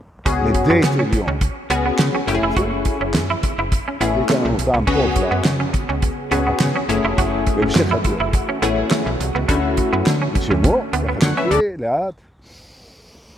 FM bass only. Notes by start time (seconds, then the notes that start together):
0.26 C#2
0.70 F#2
0.84 C#3
1.28 C#2
1.70 C#2
1.99 C#3
2.28 F#1
2.43 F1
2.57 F#1
3.01 F#1
3.14 F#2
3.58 F#1
4.01 A1
4.45 B1
4.59 B1
4.74 C2
4.87 C#2
5.31 F#2
5.45 C#3
5.89 C#2
6.32 C#2
6.60 C#3
6.89 F#1
7.04 F1
7.18 F#1
7.62 F#1
7.76 F#2
8.20 F#1
8.62 A1
9.06 B1
9.20 C2
9.35 C#2
9.49 D2
9.93 F#2
10.07 D3
10.51 D2
10.93 D2
11.22 D3
11.51 D2